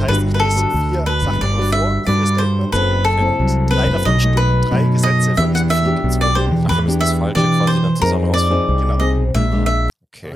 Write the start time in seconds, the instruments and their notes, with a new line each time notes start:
0.08 fingered electric bass G1, nylon-string guitar G3 D4 F#4 B4, cavaquinho B4
0.34 cavaquinho B4
0.40 cavaquinho A4
0.55 nylon-string guitar D4 F#4 B4
0.74 fingered electric bass D2, nylon-string guitar D3
1.06 nylon-string guitar D4 F#4 B4, cavaquinho B4
1.22 fingered electric bass G1
1.40 fingered electric bass G1, nylon-string guitar G3, cavaquinho D5
1.58 nylon-string guitar D4 F#4 B4
1.72 cavaquinho E5
2.06 fingered electric bass G2, nylon-string guitar D3 D4 F#4 B4, cavaquinho D5
2.38 cavaquinho C5
2.72 fingered electric bass F#1, nylon-string guitar F#3 C4 E4 A4, cavaquinho B4
3.05 cavaquinho A4
3.21 nylon-string guitar C4 E4 A4
3.39 fingered electric bass C2, nylon-string guitar F#3
3.71 nylon-string guitar C4 E4 A4, cavaquinho B4
3.86 fingered electric bass F#1
4.05 fingered electric bass B1, nylon-string guitar B2 F#3 A3 D#4, cavaquinho D#5
4.23 nylon-string guitar F#3 A3 D#4
4.37 cavaquinho B4
4.71 nylon-string guitar F#2 F#3 A3 D#4, fingered electric bass B2
5.03 cavaquinho D#5
5.37 fingered electric bass E2, nylon-string guitar E3 B3 D4 G4, cavaquinho E5
5.55 cavaquinho F#5
5.70 cavaquinho E5
5.85 nylon-string guitar B3 D4 G4
6.04 fingered electric bass B1, nylon-string guitar B2
6.21 cavaquinho D5
6.35 nylon-string guitar D4 G4, cavaquinho C5
6.51 fingered electric bass E2
6.69 fingered electric bass E2, nylon-string guitar E3, cavaquinho B4
6.87 nylon-string guitar B3 D4 G4
7.01 cavaquinho E5
7.35 nylon-string guitar B2 B3 D4 G4, fingered electric bass E3, cavaquinho D5
7.67 cavaquinho C5
8.01 fingered electric bass F2, nylon-string guitar F3 C4 D#4 G#4, cavaquinho A#4
8.34 cavaquinho D5
8.50 nylon-string guitar C4 D#4 G#4
8.68 fingered electric bass C2, nylon-string guitar C3
9.00 nylon-string guitar C4 D#4 G#4, cavaquinho D#5
9.15 fingered electric bass B1
9.34 fingered electric bass A#1, nylon-string guitar A#2 G#3 D4 F4, cavaquinho E5
9.52 nylon-string guitar G#3 D4 F4
9.66 cavaquinho E5